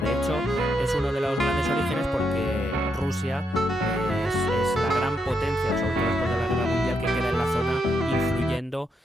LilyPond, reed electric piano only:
\new Staff \with { instrumentName = "Reed electric piano" } { \time 4/4 \key fis \phrygian \tempo 4 = 111 <gis b cis' e' eis'>4. r4 <gis b cis' gis'>8 <gis b cis' eis'>8 r8 | <fis a cis' fis'>4. r4 <fis a cis' fis'>8 <fis a cis' fis'>8 r8 | <fis a cis' fis'>4. r4 <fis a cis' a'>8 <fis a cis' fis'>8 r8 | <g b e' g'>4. r4 <g b e' g'>8 <g b e' g'>8 r8 | }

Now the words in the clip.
De hecho, es uno de los grandes orígenes porque Rusia eh, es, la gran potencia, sobre todo después de la Guerra Mundial, que queda en la zona influyendo